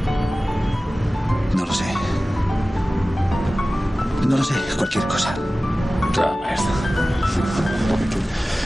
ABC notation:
X:1
M:4/4
L:1/8
Q:"Swing" 1/4=147
K:D
V:1 name="Grand piano"
f g a b2 a =c' c' | b c'2 b g a2 g | _b c' d' e'2 d' f' f' | d' e'2 d'2 c' a a |
b g' f' e'2 g'3 |]
V:2 name="Grand piano" clef=bass
[D,,D,]2 [F,A,D]2 [D,,D,]2 [F,=CD]2 | [G,,,G,,]2 [G,B,D]2 [D,,D,]2 [G,B,D]2 | [G,,,G,,]2 [G,DG]2 [D,,D,]2 [F,DA]2 | [F,,,F,,]2 [F,DA]2 [F,,,F,,]2 [F,DA]2 |
[G,,,G,,]2 [E,B,B]2 [G,,,G,,]2 [A,,,A,,]2 |]